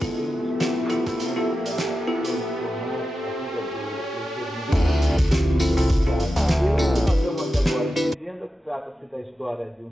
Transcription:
Already playing: riser
0.01 ambient pad F3 B3 G4 A4 E5, tine electric piano B3 E4 F4 A4, kick, closed hi-hat
0.60 tine electric piano B3 E4 F4 G4, snare, closed hi-hat
0.90 tine electric piano B3 E4 F4 A4, closed hi-hat
1.06 tine electric piano B3 E4 F4 A4, kick, closed hi-hat
1.20 closed hi-hat
1.36 tine electric piano B3 E4 F4 A4
1.66 closed hi-hat
1.78 snare, closed hi-hat
2.07 tine electric piano B3 E4 F4 A4
2.24 closed hi-hat
4.72 analog synth bass D2, ambient pad D3 F3 C4, tine electric piano C4 E4 F4 A4, kick, closed hi-hat, crash, sub drop
5.02 closed hi-hat
5.18 fingered electric bass D2, kick, closed hi-hat
5.31 tine electric piano C4 E4 F4 G4, snare, closed hi-hat
5.60 tine electric piano C4 E4 F4 A4, closed hi-hat, tambourine
5.65 closed hi-hat
5.70 closed hi-hat
5.74 tine electric piano C4 E4 F4 A4, closed hi-hat
5.77 fingered electric bass C2, closed hi-hat
5.82 closed hi-hat
5.84 closed hi-hat
5.88 closed hi-hat
5.90 kick, closed hi-hat
6.07 tine electric piano C4 E4 F4 A4
6.20 closed hi-hat
6.36 analog synth bass D2, closed hi-hat
6.48 snare, closed hi-hat
6.78 tine electric piano C4 E4 F4 A4, tambourine
6.95 closed hi-hat
7.07 ambient pad B3 E4, tine electric piano D4 E4 G4 B4, kick, closed hi-hat
7.38 closed hi-hat
7.53 kick, closed hi-hat
7.66 tine electric piano D4 E4 G4 B4, snare, closed hi-hat
7.96 tine electric piano D4 E4 G4 B4, closed hi-hat, tambourine
8.12 closed hi-hat

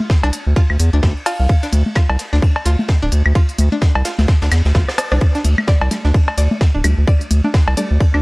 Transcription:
0.00 high conga
0.10 kick, snare, ride
0.23 analog synth bass C2, synth pluck D4, cowbell
0.33 open hi-hat, ride
0.47 analog synth bass D2
0.56 synth pluck F4, kick, ride
0.70 analog synth bass D2, high woodblock
0.79 analog synth bass E2, open hi-hat, ride
0.93 analog synth bass D2, synth pluck D4
1.03 analog synth bass D2, kick, snare, ride
1.17 ride
1.26 synth pluck F4, synth bell F5, open hi-hat, cowbell
1.40 analog synth bass C2, synth bell F5, ride
1.49 kick, ride
1.63 synth pluck D4, snare, open hi-hat
1.73 analog synth bass D2, open hi-hat, ride, high conga
1.86 high conga
1.95 synth pluck F4, kick, snare, ride, high woodblock
2.09 analog synth bass C2, cowbell
2.19 snare, open hi-hat, ride
2.33 analog synth bass D2, synth pluck D4, snare
2.42 kick, ride
2.56 cowbell
2.65 analog synth bass D2, synth pluck F4, snare, open hi-hat, ride
2.79 ride, high conga
2.88 kick, snare, ride
3.02 analog synth bass D1, synth pluck D4
3.12 analog synth bass D2, open hi-hat, ride
3.26 analog synth bass D2, high woodblock
3.35 synth pluck F4, kick, ride
3.49 open hi-hat
3.59 analog synth bass D2, open hi-hat, ride, high conga
3.72 synth pluck D4, high conga
3.82 kick, snare, ride
3.95 analog synth bass C2, cowbell
4.05 synth pluck F4, snare, open hi-hat, ride
4.19 analog synth bass D2, snare, ride, high conga
4.28 kick, snare, ride
4.41 analog synth bass D2, synth pluck D4, snare, ride
4.52 analog synth bass E2, snare, open hi-hat, ride, high woodblock
4.65 analog synth bass D2, snare, ride
4.75 analog synth bass D2, synth pluck F4, kick, snare, ride
4.89 cross-stick, snare, ride
4.98 cross-stick, open hi-hat, cowbell
5.12 analog synth bass C2, synth pluck D4, cross-stick, ride
5.21 kick, ride
5.35 synth pluck D4, snare, open hi-hat
5.45 analog synth bass D2, open hi-hat, ride, high conga
5.58 high conga, high woodblock
5.67 synth pluck D5, kick, snare, ride
5.81 analog synth bass C2, cowbell
5.91 synth stab G3 A3 D4, snare, open hi-hat, ride
6.04 analog synth bass D2, synth pluck D4, snare
6.14 kick, ride
6.28 cowbell
6.38 analog synth bass D2, synth pluck D5, snare, open hi-hat, ride
6.51 ride, high conga
6.61 kick, snare, ride
6.74 analog synth bass D1, synth pluck D4
6.84 analog synth bass D2, synth stab G3 A3 D4, open hi-hat, ride, high woodblock
6.98 analog synth bass D2
7.07 synth pluck D5, kick, ride
7.21 open hi-hat
7.31 analog synth bass D2, open hi-hat, ride, high conga
7.44 synth pluck D4, high conga
7.54 kick, snare, ride
7.68 analog synth bass C2, cowbell
7.77 synth stab G3 A3 D4, synth pluck D5, open hi-hat, ride
7.91 analog synth bass D2
8.00 kick, ride
8.14 analog synth bass D2, synth pluck D4, high woodblock

